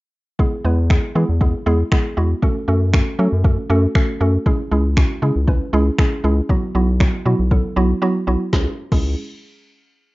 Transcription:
0.39 synth pluck G#3 B3 E4 G#4, kick
0.64 analog synth bass E2, synth pluck G#3 B3 E4 B4
0.90 synth pluck G#3 B3 E4 G#4, finger snap, kick
1.15 analog synth bass E3, synth pluck G#3 B3 E4 G#4
1.29 analog synth bass E2
1.41 synth pluck G#3 B3 E4 G#4, kick
1.66 analog synth bass E2, synth pluck G#3 B3 E4 G#4
1.92 synth pluck G#3 B3 E4 G#4, finger snap, kick
2.17 analog synth bass E2, synth pluck G#3 B3 E4 F#4
2.42 synth pluck A3 C#4 F#4 A4, kick
2.68 analog synth bass F#2, synth pluck A3 C#4 F#4 A4
2.93 synth pluck A3 C#4 F#4 A4, finger snap, kick
3.19 analog synth bass F#3, synth pluck A3 C#4 F#4 A4
3.32 analog synth bass F#2
3.44 synth pluck A3 C#4 F#4 A4, kick
3.70 analog synth bass F#2, synth pluck A3 C#4 F#4 A4
3.95 synth pluck A3 C#4 F#4 A4, finger snap, kick
4.20 analog synth bass F#2, synth pluck A3 C#4 F#4 A4
4.46 synth pluck G#3 C#4 E4 G#4, kick
4.71 analog synth bass C#2, synth pluck G#3 C#4 E4 G#4
4.97 synth pluck G#3 C#4 E4 F#4, finger snap, kick
5.22 analog synth bass C#3, synth pluck G#3 C#4 E4 G#4
5.36 analog synth bass C#2
5.47 synth pluck G#3 C#4 E4 B4, kick
5.73 analog synth bass C#2, synth pluck G#3 C#4 E4 G#4
5.98 synth pluck G#3 C#4 E4 G#4, finger snap, kick
6.24 analog synth bass C#2, synth pluck G#3 C#4 E4 G#4
6.49 synth pluck F#3 B3 E4 F#4, kick
6.75 analog synth bass B1, synth pluck F#3 B3 E4 F#4
7.00 synth pluck F#3 B3 E4 F#4, finger snap, kick
7.25 analog synth bass B2, synth pluck F#3 B3 E4 F#4
7.39 analog synth bass B1
7.51 synth pluck F#3 B3 E4 A4, kick
7.76 analog synth bass B1, synth pluck F#3 B3 E4 F#4
8.02 synth pluck F#3 B3 E4 F#4
8.27 analog synth bass B1, synth pluck F#3 B3 E4 F#4
8.53 analog synth bass C#2, synth pluck G#3 C#4 E4 G#4, kick, snare
8.92 analog synth bass C#2, synth pluck G#3 C#4 E4 G#4, kick, crash

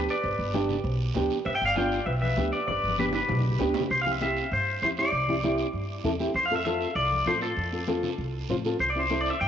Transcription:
Already playing: nylon-string guitar B3 D4 G4
0.09 clarinet B4, clean electric guitar D5, short guiro
0.24 upright bass G1, cowbell, high conga, long guiro
0.39 upright bass G1
0.54 nylon-string guitar B3 D4 G4, cowbell, high conga, short guiro
0.70 low conga, short guiro
0.84 upright bass B1, cowbell, high conga, long guiro
1.15 upright bass D2, nylon-string guitar B3 D4 G4, cowbell, high conga, low conga, low timbale, short guiro
1.30 short guiro
1.45 upright bass G1, clarinet B4, clean electric guitar E5, cowbell, high conga, long guiro
1.55 clarinet E5, clean electric guitar G5
1.62 upright bass G1
1.66 clarinet D5, clean electric guitar F5
1.75 nylon-string guitar B3 D4 F4, clarinet D5, clean electric guitar G5, cowbell, high conga, short guiro
1.91 short guiro
2.06 upright bass B1, clarinet B4, clean electric guitar E5, cowbell, high conga, long guiro
2.22 clarinet B4, clean electric guitar E5, high conga
2.37 upright bass D2, nylon-string guitar B3 D4 G4, cowbell, high conga, low timbale, short guiro
2.52 clarinet B4, clean electric guitar D5, short guiro
2.67 upright bass G1, clarinet B4, clean electric guitar D5, cowbell, high conga, long guiro
2.84 upright bass G1
2.88 high conga
2.98 nylon-string guitar B3 D4 G4, clarinet G4, clean electric guitar B4, cowbell, high conga, short guiro
3.09 low conga
3.13 clarinet G4, clean electric guitar B4, high timbale, short guiro
3.29 upright bass B1, cowbell, low conga, high timbale, long guiro
3.39 low conga
3.49 low conga
3.59 upright bass D2, nylon-string guitar B3 D4 G4, cowbell, low conga, low timbale, short guiro
3.74 low timbale, short guiro
3.80 low conga
3.90 upright bass C2, clean electric guitar C5, high conga, long guiro
4.01 clean electric guitar F5
4.06 nylon-string guitar C4 E4 G4, high conga
4.12 clean electric guitar E5
4.21 nylon-string guitar C4 E4 G4, clean electric guitar E5, high conga, short guiro
4.36 short guiro
4.51 upright bass G2, clean electric guitar C5, high conga, long guiro
4.82 upright bass E2, nylon-string guitar C4 E4 G4, clean electric guitar C5, high conga, short guiro
4.97 nylon-string guitar C4 E4 G4, clean electric guitar D5, short guiro
5.12 upright bass C2, high conga, long guiro
5.28 nylon-string guitar C4 E4 G4, high conga
5.43 nylon-string guitar C4 E4 G4, high conga, short guiro
5.58 short guiro
5.73 upright bass G2, high conga, long guiro
6.04 upright bass E2, nylon-string guitar C4 E4 A4, high conga, low conga, short guiro
6.19 nylon-string guitar C4 E4 G4, short guiro
6.34 upright bass F2, clean electric guitar C5, high conga, long guiro
6.46 clean electric guitar F5
6.51 nylon-string guitar C4 F4 A4
6.55 clean electric guitar E5
6.65 nylon-string guitar C4 F4 A4, clean electric guitar E5, high conga, short guiro
6.81 short guiro
6.95 upright bass C2, clean electric guitar D5, high conga, long guiro
7.12 high conga
7.26 upright bass A2, nylon-string guitar C4 F4 A4, clean electric guitar C5, high conga, short guiro
7.41 nylon-string guitar C4 F4 C5, clean electric guitar A4, short guiro
7.57 upright bass F2, high conga, long guiro
7.72 nylon-string guitar C4 F4 A4
7.87 nylon-string guitar C4 F4 A4, high conga, short guiro
8.03 low conga, short guiro
8.18 upright bass C2, high conga, long guiro
8.49 upright bass A2, nylon-string guitar C4 F4 C5, high conga, low conga, short guiro
8.64 nylon-string guitar C4 F4 A4, short guiro
8.79 upright bass C2, clean electric guitar C5, high conga, long guiro
8.90 clean electric guitar D5
8.95 nylon-string guitar C4 E4 G4, clean electric guitar C5
9.10 nylon-string guitar C4 E4 A4, high conga, short guiro
9.21 clean electric guitar D5
9.25 short guiro
9.30 clean electric guitar E5
9.41 upright bass G2, clean electric guitar G5, high conga, long guiro

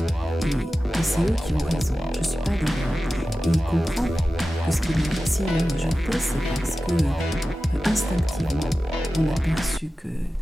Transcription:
Already playing: supersaw synth B3 E4 B4
0.00 wobble bass E2
0.08 kick, closed hi-hat
0.42 wobble bass E1, closed hi-hat
0.52 closed hi-hat
0.73 kick, closed hi-hat
0.85 wobble bass G1
0.95 snare, clap, closed hi-hat
1.28 kick
1.38 closed hi-hat
1.50 wobble bass D2, kick
1.60 closed hi-hat
1.71 wobble bass E1, closed hi-hat
1.81 wobble bass E1, supersaw synth D5, kick, closed hi-hat
2.14 closed hi-hat
2.24 closed hi-hat
2.46 wobble bass E1, kick, closed hi-hat
2.68 snare, clap, closed hi-hat
3.11 wobble bass F#1, closed hi-hat
3.22 wobble bass E1
3.32 closed hi-hat
3.44 wobble bass E2, closed hi-hat
3.54 kick, closed hi-hat
3.87 wobble bass E1, closed hi-hat
3.97 closed hi-hat
4.08 wobble bass E2
4.19 kick, closed hi-hat
4.40 snare, clap, closed hi-hat
4.73 wobble bass E1, kick
4.83 snare, closed hi-hat
4.95 kick, snare
5.05 closed hi-hat
5.12 snare
5.16 wobble bass E1, closed hi-hat
5.26 wobble bass E1, supersaw synth B4, kick, closed hi-hat
5.48 distorted electric guitar E4 B4 E5
5.60 closed hi-hat
5.70 closed hi-hat
5.91 wobble bass E1, kick, closed hi-hat
6.13 snare, clap, closed hi-hat
6.46 distorted electric guitar E4 B4 E5
6.56 wobble bass F#1, closed hi-hat
6.67 wobble bass E1
6.77 closed hi-hat
6.89 wobble bass E2, closed hi-hat
6.99 kick, closed hi-hat
7.20 distorted electric guitar E4 B4 E5
7.32 wobble bass E1, closed hi-hat
7.42 closed hi-hat
7.64 kick, closed hi-hat
7.75 wobble bass G1
7.85 snare, clap, closed hi-hat
8.19 kick
8.29 closed hi-hat
8.40 wobble bass D2, kick
8.50 closed hi-hat
8.62 wobble bass E1, closed hi-hat
8.72 wobble bass E1, supersaw synth E5, kick, closed hi-hat
8.93 distorted electric guitar E4 B4 E5
9.05 closed hi-hat
9.15 closed hi-hat
9.36 wobble bass E1, kick, closed hi-hat
9.58 snare, clap, closed hi-hat

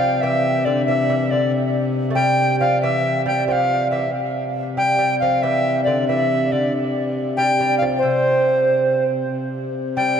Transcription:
Already playing: viola da gamba C3
0.00 lute F3, recorder F5
0.21 lute E3, recorder E5
0.65 lute D3, recorder D5
0.86 lute E3, recorder E5
1.09 lute E3
1.31 lute D3, recorder D5
2.10 lute A3
2.15 lute G3, recorder G5
2.60 lute F3, recorder F5
2.82 lute E3, recorder E5
3.26 lute G3, recorder G5
3.48 lute F3, recorder G5
3.52 recorder F5
3.91 lute E3, recorder E5
4.13 viola da gamba C3
4.77 lute G3, recorder G5
4.99 lute G3
5.20 lute F3, recorder F5
5.42 lute E3, recorder E5
5.84 lute D3, recorder D5
6.08 lute E3, recorder E5
6.52 lute D3, recorder D5
7.37 lute G3, recorder G5
7.61 lute G3
7.78 lute F3, recorder F5
7.98 recorder C5
8.03 lute C3
9.32 viola da gamba C3
9.97 lute G3, recorder G5

